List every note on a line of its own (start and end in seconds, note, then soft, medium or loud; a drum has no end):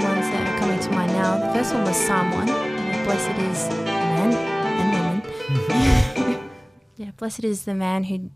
0.00 0.41 D2 loud
0.00 0.13 A3 medium
0.00 0.16 D4 loud
0.00 0.15 F#4 medium
0.00 0.13 A4 medium
0.00 0.15 A4 medium
0.00 0.13 C5 medium
0.00 0.16 D5 loud
0.00 cowbell loud
0.00 low agogo loud
0.00 claves medium
0.00 maracas loud
0.15 0.41 F#3 loud
0.15 0.62 C4 loud
0.15 0.41 F#4 loud
0.15 0.61 F#4 medium
0.15 0.61 A4 medium
0.15 0.62 C5 loud
0.15 0.41 F#5 loud
0.15 high conga soft
0.15 low agogo medium
0.15 maracas soft
0.31 cowbell medium
0.31 high conga loud
0.31 maracas soft
0.46 0.90 A1 loud
0.46 0.59 A3 medium
0.46 0.59 A4 medium
0.46 0.59 C5 medium
0.46 cowbell medium
0.46 low conga medium
0.46 low agogo loud
0.46 claves medium
0.46 maracas medium
0.61 0.74 F#3 loud
0.61 0.70 C4 medium
0.61 0.75 F#4 medium
0.61 0.77 F#4 medium
0.61 1.20 A4 medium
0.61 0.70 C5 loud
0.61 0.75 F#5 medium
0.61 cowbell loud
0.61 high timbale medium
0.61 low agogo medium
0.61 maracas medium
0.72 high timbale loud
0.77 1.07 F#3 medium
0.77 1.03 A3 medium
0.77 1.21 A3 medium
0.77 1.21 C4 medium
0.77 1.07 F#4 medium
0.77 1.03 A4 medium
0.77 1.03 C5 medium
0.77 high bongo medium
0.77 maracas soft
0.83 low timbale medium
0.92 1.64 A1 loud
0.92 cowbell medium
0.92 low bongo loud
0.92 high conga medium
0.92 low agogo loud
0.92 claves medium
0.92 maracas soft
1.03 low timbale loud
1.08 1.21 E3 medium
1.08 1.21 E4 medium
1.08 1.21 E5 medium
1.08 cowbell medium
1.08 low bongo medium
1.08 high conga medium
1.08 low agogo medium
1.08 maracas medium
1.13 low timbale medium
1.23 1.49 E3 medium
1.23 1.49 E4 medium
1.23 1.49 E5 loud
1.23 cowbell loud
1.23 low agogo medium
1.23 maracas medium
1.40 1.54 G3 medium
1.40 1.54 G4 medium
1.40 maracas soft
1.54 1.67 G3 medium
1.54 1.84 G3 medium
1.54 1.85 C4 medium
1.54 1.85 E4 medium
1.54 1.68 G4 medium
1.54 1.84 G4 loud
1.54 1.68 A4 medium
1.54 cowbell medium
1.54 high conga loud
1.54 low agogo loud
1.54 claves medium
1.54 maracas soft
1.70 2.13 E2 loud
1.70 1.95 E3 loud
1.70 1.95 E4 medium
1.70 1.96 E5 medium
1.70 cowbell medium
1.70 maracas medium
1.85 2.43 A3 loud
1.85 2.43 C4 medium
1.85 2.43 E4 medium
1.85 2.43 A4 loud
1.85 cowbell loud
1.85 low agogo medium
1.85 maracas loud
2.00 2.13 G3 medium
2.00 2.13 G4 medium
2.00 2.13 A4 medium
2.00 high conga soft
2.00 low agogo loud
2.00 claves medium
2.00 maracas soft
2.15 2.88 D2 loud
2.15 2.28 G3 medium
2.15 2.29 G4 medium
2.15 2.29 A4 medium
2.15 cowbell medium
2.15 low timbale medium
2.15 maracas soft
2.31 2.44 F#3 medium
2.31 2.44 F#4 medium
2.31 2.44 F#5 loud
2.31 cowbell medium
2.31 maracas medium
2.46 2.59 A3 medium
2.46 2.63 D4 loud
2.46 2.61 F#4 medium
2.46 2.59 A4 medium
2.46 2.61 A4 medium
2.46 2.60 C5 medium
2.46 2.63 D5 loud
2.46 cowbell loud
2.46 high conga soft
2.46 low agogo loud
2.46 claves medium
2.46 maracas loud
2.62 2.87 F#3 medium
2.62 3.08 C4 loud
2.62 2.88 F#4 loud
2.62 3.09 F#4 medium
2.62 3.09 A4 medium
2.62 3.08 C5 loud
2.62 2.88 F#5 loud
2.62 high conga soft
2.62 low agogo medium
2.62 maracas soft
2.78 cowbell medium
2.78 high conga medium
2.78 maracas soft
2.92 3.22 A1 loud
2.92 3.05 A3 medium
2.92 3.06 A4 medium
2.92 3.06 C5 medium
2.92 cowbell medium
2.92 low conga medium
2.92 low agogo loud
2.92 claves medium
2.92 maracas medium
3.09 3.21 F#3 medium
3.09 3.23 C4 loud
3.09 3.22 F#4 loud
3.09 3.24 F#4 medium
3.09 3.67 A4 medium
3.09 3.23 C5 loud
3.09 3.22 F#5 medium
3.09 cowbell loud
3.09 low agogo medium
3.09 maracas loud
3.23 3.38 G1 medium
3.23 3.55 F#3 medium
3.23 3.49 A3 medium
3.23 3.68 A3 medium
3.23 3.68 C4 medium
3.23 3.55 F#4 medium
3.23 3.49 A4 medium
3.23 3.50 C5 medium
3.23 high conga soft
3.23 maracas soft
3.39 4.11 A1 loud
3.39 cowbell medium
3.39 high conga medium
3.39 low timbale medium
3.39 low agogo loud
3.39 claves medium
3.39 maracas soft
3.54 3.68 E3 medium
3.54 3.68 E4 medium
3.54 3.68 E5 medium
3.54 cowbell medium
3.54 high conga loud
3.54 low agogo medium
3.54 maracas medium
3.70 3.95 E3 medium
3.70 3.95 E4 medium
3.70 3.96 E5 medium
3.70 cowbell loud
3.70 high conga soft
3.70 low agogo loud
3.70 maracas loud
3.86 4.29 G3 loud
3.86 4.32 C4 medium
3.86 4.31 E4 medium
3.86 4.29 G4 loud
3.86 maracas soft
4.01 4.13 G3 medium
4.01 4.13 G4 medium
4.01 4.14 A4 medium
4.01 cowbell medium
4.01 high conga medium
4.01 low agogo loud
4.01 claves medium
4.01 maracas soft
4.16 4.59 E2 loud
4.16 4.41 E3 loud
4.16 4.41 E4 medium
4.16 4.41 E5 loud
4.16 cowbell medium
4.16 maracas medium
4.31 4.61 G3 loud
4.31 4.63 C4 medium
4.31 4.63 E4 medium
4.31 4.61 G4 loud
4.31 cowbell loud
4.31 low agogo medium
4.31 maracas loud
4.47 4.60 G3 medium
4.47 4.60 G4 medium
4.47 4.60 A4 medium
4.47 low agogo loud
4.47 claves medium
4.47 maracas soft
4.62 4.91 D2 loud
4.62 4.75 G3 medium
4.62 4.92 A3 loud
4.62 4.92 C4 medium
4.62 4.92 E4 medium
4.62 4.75 G4 medium
4.62 4.75 A4 medium
4.62 4.92 A4 loud
4.62 cowbell medium
4.62 low timbale medium
4.62 maracas soft
4.78 4.90 F#3 medium
4.78 4.90 F#4 medium
4.78 4.91 F#5 medium
4.78 cowbell medium
4.78 maracas medium
4.93 5.04 D2 loud
4.93 5.01 A3 medium
4.93 5.01 D4 loud
4.93 5.03 D4 loud
4.93 5.01 F#4 loud
4.93 5.03 F#4 loud
4.93 5.01 A4 loud
4.93 5.03 A4 loud
4.93 cowbell loud
4.93 low conga loud
4.93 high timbale loud
4.93 claves loud
4.93 maracas loud
5.24 5.40 A4 medium
5.40 5.54 B4 loud
5.55 5.68 A4 loud
5.69 5.81 D2 loud
5.69 5.78 A3 loud
5.69 5.80 D4 loud
5.69 5.78 D4 loud
5.69 5.80 F#4 medium
5.69 5.78 F#4 loud
5.69 5.75 A4 loud
5.69 5.80 A4 medium
5.69 5.78 A4 loud
5.69 cowbell loud
5.69 low conga loud
5.69 high timbale loud
5.69 claves medium
5.69 maracas loud
5.85 5.97 D2 loud
5.85 5.93 A3 medium
5.85 5.95 D4 medium
5.85 5.93 D4 loud
5.85 5.95 F#4 loud
5.85 5.93 F#4 loud
5.85 5.95 A4 loud
5.85 5.93 A4 loud
5.85 6.14 C5 loud
5.85 cowbell loud
5.85 low conga medium
5.85 high timbale loud
5.85 claves loud
5.85 maracas loud
6.15 6.30 G1 loud
6.15 6.31 D3 medium
6.15 6.30 G3 medium
6.15 6.30 D4 medium
6.15 6.31 D4 medium
6.15 6.30 F#4 medium
6.15 6.30 G4 medium
6.15 6.30 A4 medium
6.15 6.30 B4 medium
6.15 6.31 B4 loud
6.15 low bongo loud
6.15 low conga loud
6.15 low timbale medium
6.15 claves loud
6.15 maracas loud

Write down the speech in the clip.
ones that are coming to mind now. The first one was Psalm one. You know, blessed is the man and woman. yeah, blessed is the man who